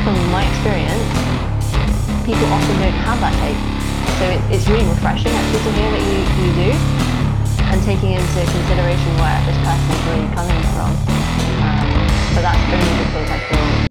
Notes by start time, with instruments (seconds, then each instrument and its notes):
Already playing: fingered electric bass C#1, distorted electric guitar C#2 G#2
0.14 fingered electric bass E1, distorted electric guitar E2 B2, open hi-hat
0.27 fingered electric bass G#1, distorted electric guitar G#2 D#3
0.40 fingered electric bass C#1, distorted electric guitar C#2 G#2 C#3, kick, open hi-hat
0.88 open hi-hat
1.14 fingered electric bass E1, distorted electric guitar E2 B2, snare, open hi-hat
1.37 fingered electric bass C#1, distorted electric guitar C#2 G#2
1.61 open hi-hat
1.73 fingered electric bass C#1, distorted electric guitar C#2 G#2, kick
1.86 fingered electric bass C#1, distorted electric guitar C#2 G#2, kick, open hi-hat
2.09 fingered electric bass C#1, distorted electric guitar C#2 G#2
2.32 fingered electric bass D1, distorted electric guitar D2 A2 D3, open hi-hat
2.61 snare, open hi-hat
2.82 fingered electric bass C#1, distorted electric guitar C#2 G#2 C#3, kick
3.06 open hi-hat
3.32 fingered electric bass C#1, distorted electric guitar C#2 G#2 C#3, kick, open hi-hat
3.80 open hi-hat
4.06 fingered electric bass E1, distorted electric guitar E2 B2, snare, open hi-hat
4.29 fingered electric bass C#1, distorted electric guitar C#2 G#2
4.53 open hi-hat
4.66 fingered electric bass C#1, distorted electric guitar C#2 G#2, kick
4.79 fingered electric bass C#1, distorted electric guitar C#2 G#2, kick, open hi-hat
5.02 fingered electric bass C#1, distorted electric guitar C#2 G#2
5.24 fingered electric bass D1, distorted electric guitar D2 A2 D3, open hi-hat
5.53 snare, open hi-hat
5.74 fingered electric bass C#1, distorted electric guitar C#2 G#2 C#3, kick
6.00 open hi-hat
6.25 fingered electric bass C#1, distorted electric guitar C#2 G#2 C#3, kick, open hi-hat
6.72 open hi-hat
6.96 fingered electric bass E1, distorted electric guitar E2 B2, open hi-hat
7.01 snare
7.21 fingered electric bass C#1, distorted electric guitar C#2 G#2
7.45 open hi-hat
7.57 fingered electric bass C#1, distorted electric guitar C#2 G#2, kick
7.71 fingered electric bass C#1, distorted electric guitar C#2 G#2, kick, open hi-hat
7.94 fingered electric bass C#1, distorted electric guitar C#2 G#2
8.16 fingered electric bass D1, distorted electric guitar D2 A2 D3, open hi-hat
8.46 snare, open hi-hat
8.66 fingered electric bass C#1, distorted electric guitar C#2 G#2 C#3, kick
8.91 open hi-hat
9.17 fingered electric bass C#1, distorted electric guitar C#2 G#2 C#3, kick, open hi-hat
9.64 open hi-hat
9.90 fingered electric bass E1, distorted electric guitar E2 B2, snare, open hi-hat
10.13 fingered electric bass C#1, distorted electric guitar C#2 G#2
10.37 open hi-hat
10.49 fingered electric bass C#1, distorted electric guitar C#2 G#2, kick
10.63 fingered electric bass C#1, distorted electric guitar C#2 G#2, kick, open hi-hat
10.85 fingered electric bass C#1, distorted electric guitar C#2 G#2
11.07 fingered electric bass D1, distorted electric guitar D2 A2, open hi-hat
11.21 fingered electric bass E1, distorted electric guitar E2 B2 E3
11.38 snare
11.57 fingered electric bass C#1, distorted electric guitar C#2 G#2, high tom
11.81 fingered electric bass E1, distorted electric guitar E2 B2, mid tom
11.94 fingered electric bass G#1, distorted electric guitar G#2 D#3, floor tom
12.08 fingered electric bass C#1, distorted electric guitar C#2 G#2, kick, crash
12.30 fingered electric bass C#1, distorted electric guitar C#2 G#2, snare
12.54 fingered electric bass D1, distorted electric guitar D2 A2, kick, crash
12.66 fingered electric bass C#1, distorted electric guitar C#2 G#2 C#3
12.81 snare, crash
13.02 fingered electric bass C#1, distorted electric guitar C#2 G#2
13.27 crash
13.52 fingered electric bass D1, distorted electric guitar D2 A2 D3, kick, crash